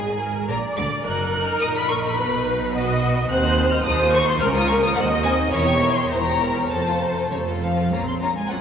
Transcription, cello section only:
0.00 0.47 G#2 medium
0.48 0.56 A#2 loud
0.76 0.84 D3 loud
1.05 1.58 F#2 medium
1.62 2.17 A#2 medium
2.18 3.30 B2 loud
3.30 3.78 D#2 loud
3.85 4.35 D#2 loud
4.41 4.91 C#2 loud
4.97 5.46 D#2 loud
5.52 6.03 E2 loud
6.10 6.63 E2 loud
6.70 7.24 F2 medium
7.32 7.86 F2 medium
7.32 7.40 C#3 medium
7.62 7.92 F3 medium
7.92 8.07 A#3 loud
8.07 8.22 C4 medium
8.22 8.36 A#3 medium
8.36 8.50 G#3 medium
8.50 8.56 F#3 loud

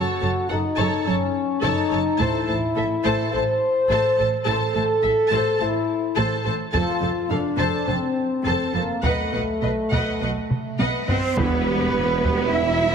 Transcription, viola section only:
0.00 0.20 A4 medium
0.22 0.30 A4 soft
0.51 0.59 A4 soft
0.78 1.05 A4 medium
1.07 1.15 A4 soft
1.62 1.89 A4 medium
1.91 1.99 A4 soft
2.19 2.46 A4 medium
2.47 2.55 A4 soft
2.76 2.84 A4 soft
3.05 3.32 A4 medium
3.34 3.42 A4 soft
3.90 4.16 A4 medium
4.18 4.26 A4 medium
4.46 4.73 A4 medium
4.75 4.83 A4 soft
5.03 5.11 A4 soft
5.31 5.58 A4 medium
5.60 5.68 A4 soft
6.17 6.43 A4 medium
6.45 6.53 A4 medium
6.74 7.00 A4 medium
7.03 7.11 A4 soft
7.31 7.39 A4 soft
7.59 7.86 A4 medium
7.88 7.96 A4 soft
8.46 8.73 A4 medium
8.75 8.83 A4 soft
9.04 9.31 B4 soft
9.34 9.42 B4 soft
9.64 9.72 B4 soft
9.92 10.19 B4 soft
10.22 10.30 B4 soft
10.81 11.07 B4 soft
11.10 11.18 B4 soft
11.39 11.65 E3 soft
11.39 11.65 E4 soft
11.67 11.96 G3 soft
11.67 11.96 G4 soft
11.96 12.25 E3 soft
11.96 12.25 E4 soft
12.26 12.54 G3 soft
12.26 12.54 G4 soft
12.54 12.81 E3 soft
12.54 12.81 E4 soft
12.83 12.94 G3 soft
12.83 12.94 G4 soft

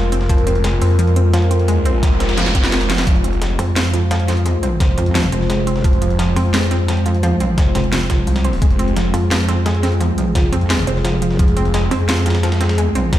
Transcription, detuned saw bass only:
0.00 0.28 F1 medium
0.29 0.80 F1 loud
0.81 2.19 F2 loud
2.20 2.71 F1 medium
2.72 3.06 F1 loud
3.07 3.58 F1 loud
5.84 6.35 F1 loud
8.27 8.60 C2 loud
8.62 9.12 F1 loud
11.39 11.90 F1 loud

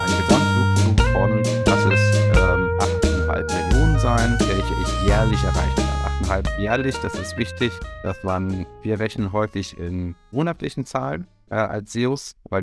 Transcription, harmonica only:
0.00 0.30 A#4 medium
0.32 0.86 A#4 medium
3.50 3.71 G#5 medium
3.73 3.97 F#5 medium
3.96 4.17 D#5 medium
4.18 4.39 F#5 medium
4.41 4.65 D#5 medium
4.63 4.88 A#4 medium
4.86 5.08 D#5 medium
5.09 5.17 D4 medium
5.09 5.17 F#4 medium
5.09 5.31 A#4 loud
5.32 5.57 G#4 medium
5.56 5.80 A#4 medium
5.79 6.22 G#4 loud
9.20 9.29 F#4 medium
9.20 9.28 A#4 medium
9.20 9.90 C#5 medium
9.88 10.11 A#4 medium
10.10 10.32 G#4 medium
10.33 10.39 D#4 medium
10.33 10.55 G#4 medium
10.57 10.81 F#4 medium
10.79 11.45 D4 medium

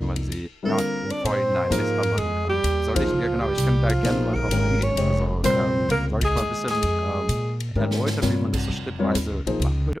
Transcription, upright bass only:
0.00 0.27 C2 medium
1.24 1.70 A#2 medium
1.71 2.16 G#2 medium
2.18 2.63 F2 medium
2.64 3.09 D#2 medium
3.10 3.55 C#2 medium
3.56 4.02 C2 medium
4.03 4.48 A#1 medium
4.48 4.95 G#1 medium
4.96 5.42 F1 medium
5.44 5.88 A#1 medium
5.89 6.35 C#2 medium
6.36 6.81 D#2 medium
6.83 7.28 F2 medium
7.29 7.74 A#2 medium
7.75 8.21 G#2 medium
8.23 8.68 G2 medium
8.69 9.14 F2 medium
9.14 9.30 D#2 medium
9.30 9.45 C#2 medium
9.46 9.59 A#1 medium
9.60 9.93 C#2 medium

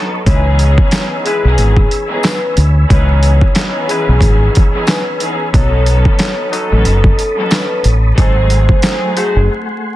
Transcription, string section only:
0.00 0.24 F#3 medium
0.00 0.25 B3 medium
0.00 0.25 C#4 medium
0.00 0.25 D#4 medium
0.00 0.25 A4 medium
0.26 1.34 E3 loud
0.26 1.34 B3 loud
0.26 1.34 C#4 loud
0.26 1.34 D#4 loud
0.26 1.34 G#4 loud
1.46 1.89 E3 loud
1.46 1.89 B3 medium
1.46 1.89 C#4 loud
1.46 1.89 D#4 medium
1.46 1.89 G#4 loud
2.09 2.53 E3 loud
2.09 2.53 B3 loud
2.09 2.54 C#4 medium
2.09 2.54 D#4 medium
2.09 2.54 G#4 loud
2.90 3.52 E3 loud
2.90 3.52 B3 loud
2.90 3.52 C#4 loud
2.90 3.52 D#4 loud
2.90 3.52 G#4 loud
3.56 4.63 E3 loud
3.56 4.64 B3 loud
3.56 4.64 C#4 loud
3.56 4.64 D#4 loud
3.56 4.64 G#4 loud
4.73 5.17 E3 loud
4.73 5.17 B3 medium
4.73 5.17 C#4 medium
4.73 5.18 D#4 medium
4.73 5.18 G#4 loud
5.20 5.51 E3 medium
5.20 5.52 B3 medium
5.20 5.52 C#4 medium
5.20 5.52 D#4 medium
5.20 5.52 G#4 loud
5.53 6.61 F#3 loud
5.53 6.61 B3 loud
5.53 6.61 C#4 loud
5.53 6.61 D#4 loud
5.53 6.61 A4 loud
6.71 7.15 F#3 loud
6.71 7.15 B3 medium
6.71 7.15 C#4 medium
6.71 7.15 D#4 loud
6.71 7.15 A4 loud
7.38 7.81 F#3 loud
7.38 7.81 B3 medium
7.38 7.82 C#4 medium
7.38 7.82 D#4 medium
7.38 7.82 A4 loud
8.16 8.78 F#3 loud
8.16 8.78 A3 medium
8.16 8.79 C4 medium
8.16 8.79 D#4 medium
8.16 8.79 G#4 loud
8.85 9.50 F#3 loud
8.85 9.50 A3 medium
8.85 9.50 C4 loud
8.85 9.50 D#4 medium
8.85 9.51 G#4 loud

